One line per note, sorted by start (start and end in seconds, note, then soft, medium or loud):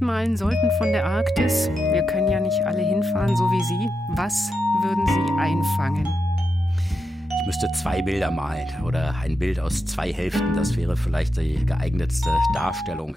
0.00 0.40 F#2 medium
0.43 1.33 F2 medium
0.51 0.77 D#5 medium
0.83 1.67 C#5 medium
1.37 1.67 F#2 medium
1.37 1.91 F#3 medium
1.37 1.91 A#3 medium
1.37 1.92 D#4 medium
1.37 1.92 G#4 medium
1.67 1.97 D#2 soft
1.76 3.11 D#5 medium
1.97 2.26 C#2 medium
2.27 3.18 G#2 medium
3.20 4.10 A#2 medium
3.28 3.54 A#5 medium
3.60 4.44 G#5 medium
4.13 5.03 G#2 medium
4.52 5.88 A#5 medium
5.06 5.96 G2 medium
5.06 5.62 D#3 medium
5.06 5.62 C#4 medium
5.06 5.62 G4 medium
5.06 5.63 B4 medium
5.98 6.88 F2 medium
6.05 6.32 G#5 medium
6.38 7.23 G5 medium
6.91 7.81 D#2 medium
7.31 8.67 F#5 medium
7.85 8.74 C#2 medium
8.79 9.68 B1 medium
9.70 10.60 G#1 medium
10.34 10.60 G#3 medium
10.34 10.61 B3 medium
10.34 10.61 D4 medium
10.63 11.53 A#1 medium
11.56 12.45 B1 medium
12.23 12.50 A#5 medium
12.50 12.99 G#1 medium
12.56 12.99 G#5 medium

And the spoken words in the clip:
malen sollten von der Arktis, wir können ja nicht alle hinfahren, so wie Sie, was würden Sie einfangen? Ich müsste zwei Bilder malen oder ein Bild aus zwei Hälften. Das wäre vielleicht die geeignetste Darstellung.